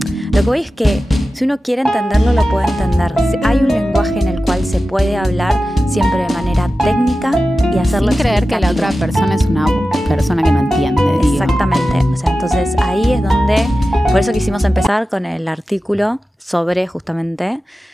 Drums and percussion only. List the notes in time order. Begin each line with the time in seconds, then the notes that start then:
0.07 closed hi-hat
0.33 kick, snare, muted conga
0.85 kick, snare, muted conga
1.11 kick, snare, muted conga
2.14 kick, crash
2.40 kick, closed hi-hat
2.67 snare, closed hi-hat
2.92 kick, closed hi-hat
3.18 closed hi-hat
3.44 closed hi-hat
3.70 closed hi-hat
3.95 kick, closed hi-hat
4.21 kick, closed hi-hat
4.47 snare, closed hi-hat
4.73 kick, snare, closed hi-hat
4.99 kick, snare, closed hi-hat
5.25 kick, closed hi-hat
5.51 kick, closed hi-hat
5.77 kick, closed hi-hat
6.03 kick, snare, closed hi-hat
6.29 snare, closed hi-hat
6.54 kick, snare, closed hi-hat
6.81 closed hi-hat
7.07 snare, closed hi-hat
7.33 closed hi-hat
7.59 kick, closed hi-hat
7.84 kick, snare, closed hi-hat
8.11 snare, closed hi-hat
8.37 kick, closed hi-hat
8.62 kick, snare
8.76 snare
8.90 snare
9.01 mid tom
9.14 floor tom
9.28 floor tom
9.40 kick, closed hi-hat
9.67 kick, closed hi-hat
9.93 snare, closed hi-hat
10.19 kick, snare, closed hi-hat
10.46 closed hi-hat
10.71 snare, closed hi-hat
10.98 closed hi-hat
11.23 kick, closed hi-hat
11.49 kick, closed hi-hat
11.74 snare, closed hi-hat
12.00 kick, closed hi-hat
12.26 kick, closed hi-hat
12.52 kick, closed hi-hat
12.78 kick, snare, closed hi-hat
13.04 kick, closed hi-hat
13.30 kick, closed hi-hat
13.56 snare, closed hi-hat
13.82 kick, closed hi-hat
14.08 closed hi-hat
14.34 closed hi-hat
14.60 closed hi-hat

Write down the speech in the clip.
lo que voy es que si uno quiere entenderlo, lo puede entender. Hay un lenguaje en el cual se puede hablar siempre de manera técnica y hacerlo Sin creer que la otra persona es una persona que no entiende. digo. Exactamente. O sea, entonces ahí es donde, por eso quisimos empezar con el artículo sobre justamente